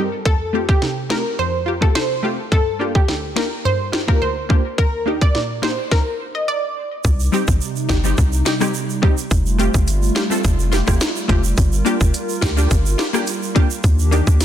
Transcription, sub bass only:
7.05 C2
7.48 A1
7.89 G1
8.18 C2
9.31 F1
9.74 G1
10.44 F1
10.88 F1
11.29 F1
11.58 G1
12.01 F1
12.42 D2
12.71 G1
13.84 D#2
14.27 D#2

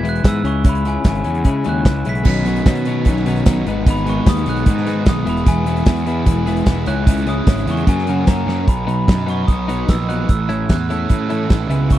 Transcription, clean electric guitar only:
0.03 E3 G#3 B3 E4
0.23 E3 G#3 B3 E4
0.44 C#3 G#3 C#4 E4
0.64 C#3 G#3 C#4 E4
0.85 C#3 G#3 C#4 E4
1.04 C#3 G#3 C#4 E4
1.24 C#3 G#3 C#4 E4
1.44 C#3 G#3 C#4 E4
1.65 C#3 G#3 C#4 E4
1.85 C#3 G#3 C#4 E4
2.05 C#3 G#3 C#4 E4
2.25 B2 D#3 F#3 C#4 D#4
2.46 B2 D#3 F#3 C#4 D#4
2.66 B2 D#3 F#3 C#4 D#4
2.85 B2 D#3 F#3 C#4 D#4
3.06 B2 D#3 F#3 C#4 D#4
3.26 B2 D#3 F#3 C#4 D#4
3.45 B2 D#3 F#3 C#4 D#4
3.66 G#2 D#3 G#3 B3 D#4
3.86 G#2 D#3 G#3 B3 D#4
4.05 G#2 D#3 G#3 B3 D#4
4.25 G#2 D#3 G#3 B3 D#4
4.46 G#2 D#3 G#3 B3 D#4
4.65 G#2 D#3 G#3 B3 D#4
4.85 G#2 D#3 G#3 B3 D#4
5.05 G#2 D#3 G#3 B3 D#4
5.25 E3 G#3 B3 E4
5.46 E3 G#3 B3 E4
5.66 E3 G#3 B3 E4
5.86 E3 G#3 B3 E4
6.06 E3 G#3 B3 E4
6.25 E3 G#3 B3 E4
6.46 E3 G#3 B3 E4
6.66 E3 G#3 B3 E4
6.87 C#3 G#3 C#4 E4
7.06 C#3 G#3 C#4 E4
7.26 C#3 G#3 C#4 E4
7.47 C#3 G#3 C#4 E4
7.67 C#3 G#3 C#4 E4
7.86 F#2 C#3 F#3 A#3 C#4
8.07 F#2 C#3 F#3 A#3 C#4
8.27 F#2 C#3 F#3 A#3 C#4
8.47 F#2 C#3 F#3 A#3 C#4
8.87 B2 F#3 B3 D#4
9.26 B2 F#3 B3 D#4
9.68 B2 F#3 B3 D#4
10.09 B2 F#3 B3 D#4
10.49 E3 A3 C#4 E4
10.90 E3 A3 C#4 E4
11.30 E3 A3 C#4 E4
11.70 C#3 G#3 B3 E4

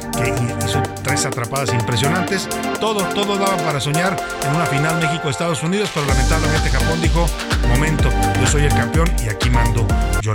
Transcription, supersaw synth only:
Already playing: A#3 D4 G4 D5 A5
0.13 A#3 D4 G4 D5 F5
0.37 A#3 D4 G4 D5 G5
0.73 A#3 D4 G4 D5 G5
1.08 A#3 D4 G4 D5 G5
1.68 A#3 D4 G4 D5 A5
2.04 A#3 D4 G4 D5 F5
2.28 A3 F4 G4 C5 F5
2.63 A3 F4 G4 C5 F5
2.99 A3 F4 G4 C5 F5
3.23 A3 F4 G4 C5 F5
3.58 A3 F4 G4 C5 F5
3.94 A3 F4 G4 C5 F5
4.18 A3 F4 G4 C5 F5
4.54 A3 F4 G4 C5 F5
4.66 A3 F4 G4 C5 F5
5.01 A3 F4 G4 C5 F5
6.09 A#3 D4 G4 D5 G5
6.44 A#3 D4 G4 D5 G5
6.80 A#3 D4 G4 D5 G5
7.63 A#3 D4 G4 D5 A#5
7.99 A#3 D4 G4 D5 G5
8.35 A#3 D4 G4 D5 G5
8.70 A#3 D4 G4 D5 G5
9.54 A#3 D4 G4 D5 A#5
9.90 A3 F4 G4 C5 F5

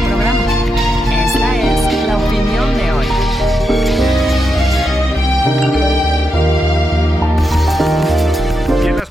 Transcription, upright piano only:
Already playing: A#3 D4 F4 A#4
1.34 A#3 D4 F4 A4
1.63 D#3 A#3 D#4 G4 A#4
1.92 A#3 D#4 G4 A#4
3.10 A#5
3.39 D#5
3.68 A#3 D#4 G4 A4
3.98 C3 C4 D#4 G4 C5
5.46 D4 D#4 G4 A#4
6.34 D#3 D#4 F4 G4 A#4
7.22 A5
7.51 A#5
7.68 G5
7.79 D#4 F4 G4 A#4
8.10 F5
8.27 D#5
8.68 D4 F4 A4 C5

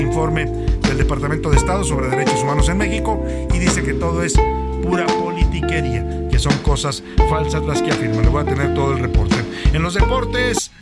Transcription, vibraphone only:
Already playing: A#3 D4 F4 G4 A4
0.80 B3 D4 F4 G4
0.84 A4
1.52 A#3 C4 D4 E4 G4
1.87 A#3 C4 D4 E4 C5
3.62 A#3 C4 D#4 E4
3.67 G4
3.73 G#4
4.34 G3 C4 E4 F4
4.69 G3 C4 E4 F4 A4
7.16 F3 C4 D4 E4 A4
7.52 A3 C4 D4 E4 A4
9.98 G3 A#3 D4 F4
10.02 A4
10.33 G3 A#3 D4 F4
10.38 A4

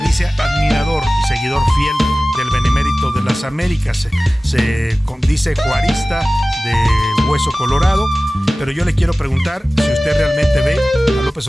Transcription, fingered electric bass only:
0.06 G1
0.56 G1
1.04 G1
1.55 F1
2.02 D2
2.51 G1
2.65 D2
3.15 G2
3.48 muted fingered electric bass stroke
3.62 G1
4.12 F2
4.26 muted fingered electric bass stroke
4.44 D2
4.92 G1
5.09 muted fingered electric bass stroke
5.23 G1
5.74 G1
6.22 G1
6.72 F1
7.19 D2
7.69 G1
7.83 D2
8.35 G2
8.67 muted fingered electric bass stroke
8.81 G1
9.32 F2
9.46 muted fingered electric bass stroke
9.64 D2
10.11 G1
10.29 muted fingered electric bass stroke
10.43 C2
10.94 C2

